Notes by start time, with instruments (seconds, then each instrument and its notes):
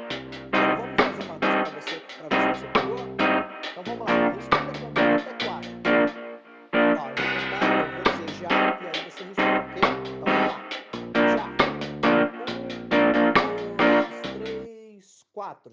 0.10 fingered electric bass C2, closed hi-hat
0.32 closed hi-hat
0.53 fingered electric bass C2, clean electric guitar G3 C4 D#4, closed hi-hat
0.98 fingered electric bass G1, kick, cross-stick, closed hi-hat
1.20 muted clean electric guitar stroke, closed hi-hat
1.42 clean electric guitar G3 C4 D#4, closed hi-hat
1.65 closed hi-hat
1.87 closed hi-hat
2.09 closed hi-hat
2.31 fingered electric bass C2, clean electric guitar G3 C4 D#4, closed hi-hat
2.54 closed hi-hat
2.75 fingered electric bass C2, kick, cross-stick, closed hi-hat
2.97 closed hi-hat
3.19 fingered electric bass G#1, clean electric guitar G3 C4 D#4, closed hi-hat
3.63 closed hi-hat
3.85 fingered electric bass A#1, closed hi-hat
4.07 fingered electric bass C2, clean electric guitar F3 A#3 D4, closed hi-hat
4.51 fingered electric bass D2, kick, cross-stick, closed hi-hat
4.74 muted clean electric guitar stroke, closed hi-hat
4.95 clean electric guitar F3 A#3 D4, cross-stick, closed hi-hat
5.18 closed hi-hat
5.39 fingered electric bass A#1, closed hi-hat
5.62 closed hi-hat
5.84 fingered electric bass G#1, clean electric guitar F3 A#3 D4, closed hi-hat
6.07 closed hi-hat
6.73 clean electric guitar F3 A#3 D4
7.17 fingered electric bass C2, crash
7.39 closed hi-hat
7.61 fingered electric bass C2, clean electric guitar G3 C4 D#4, closed hi-hat
8.05 fingered electric bass G1, kick, cross-stick, closed hi-hat
8.27 muted clean electric guitar stroke, closed hi-hat
8.49 clean electric guitar G3 C4 D#4, closed hi-hat
8.94 closed hi-hat
9.17 closed hi-hat
9.38 fingered electric bass C2, clean electric guitar G3 C4 D#4, closed hi-hat
9.82 fingered electric bass C2, kick, cross-stick, closed hi-hat
10.05 closed hi-hat
10.26 fingered electric bass G#1, clean electric guitar G3 C4 D#4, open hi-hat
10.49 closed hi-hat
10.71 closed hi-hat
10.93 fingered electric bass A#1, closed hi-hat
11.15 fingered electric bass C2, clean electric guitar F3 A#3 D4, closed hi-hat
11.37 closed hi-hat
11.59 fingered electric bass D2, kick, cross-stick, closed hi-hat
11.81 muted clean electric guitar stroke, closed hi-hat
12.03 clean electric guitar F3 A#3 D4, cross-stick, closed hi-hat
12.47 fingered electric bass A#1, closed hi-hat
12.69 closed hi-hat
12.91 fingered electric bass G#1, clean electric guitar F3 A#3 D4, closed hi-hat
13.13 clean electric guitar F3 A#3 D4, closed hi-hat
13.35 fingered electric bass A#1, kick, cross-stick, closed hi-hat
13.58 closed hi-hat
13.79 clean electric guitar F3 A#3 D4, kick, cross-stick, open hi-hat
14.02 closed hi-hat
14.23 fingered electric bass C2, closed hi-hat
14.45 closed hi-hat